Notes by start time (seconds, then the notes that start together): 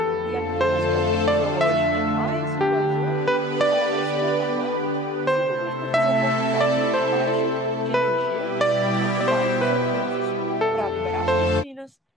Already playing: F2 D3 A3 F4 A4
0.61 C5
1.28 D5
1.61 E5
2.61 B3 G4 B4
3.28 B4
3.61 D5
5.27 C3 A3 E4 A4 C5
5.94 E5
6.61 D5
6.94 C5
7.94 B2 G3 E4 G4 B4
8.61 D5
9.21 D5
9.28 C5
9.61 B4
10.61 F2 D3 A3 F4 A4
11.28 C5